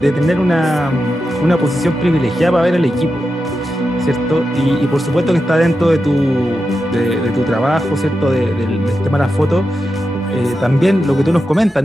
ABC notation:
X:1
M:5/4
L:1/8
Q:1/4=104
K:Bm
V:1 name="Viola section"
[DB]8- [DB]2 | [DB]8- [DB]2 | [DB]8- [DB]2 | [DB]8- [DB] z |]
V:2 name="Synth pluck"
B, B F B, F B, B B B, z | B, B F B, F B, B B B, z | G, G D G, D G, G G G, z | G, G D G, D G, G G G, z |]
V:3 name="Analog synth pad"
[F,B,DB]8- [F,B,DB]2 | [F,B,DB]8- [F,B,DB]2 | [G,B,DB]8- [G,B,DB]2 | [G,B,DB]8- [G,B,DB]2 |]
V:4 name="Cello section" clef=bass
B,,8- B,,2 | B,,8- B,,2 | G,,8- G,,2 | G,,8- G,, z |]